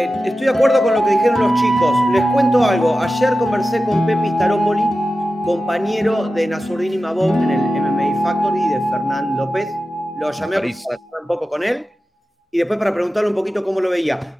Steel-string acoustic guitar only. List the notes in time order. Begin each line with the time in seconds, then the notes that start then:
Already playing: F#3 C#4 G#4
0.14 A3
0.54 C#4
0.96 A3
1.35 B2
1.76 B3
2.16 B2
2.59 A3
3.03 B3
3.46 A3
3.91 E3
4.40 G#3
4.91 F#4
5.44 B3
6.01 G#3
6.62 B3
7.20 E3
7.28 G#3
7.34 B3
7.40 F#4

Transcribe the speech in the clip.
estoy de acuerdo con lo que dijeron los chicos. Les cuento algo. Ayer conversé con Pepi Staropoli, compañero de Nasurdin Mabov en el MMA Factory de Fernán López. Lo llamé para hablar un poco con él y después para preguntarle un poquito cómo lo veía.